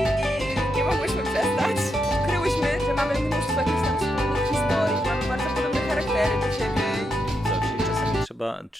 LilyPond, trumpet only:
\new Staff \with { instrumentName = "Trumpet" } { \time 12/8 \key g \major \tempo 4. = 116 r1. | r1 r8 e'4 d'8~ | d'8 g'8 b'4. g'4. g'8 g'4 g'8~ | g'4 fis'8 d'4. r4. e'4 d'8 | }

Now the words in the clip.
i nie mogłyśmy przestać. Odkryłyśmy, że mamy mnóstwo jakichś tam wspólnych historii, że mamy bardzo podobne charaktery do siebie. Czyli co? Czyli czasami trzeba,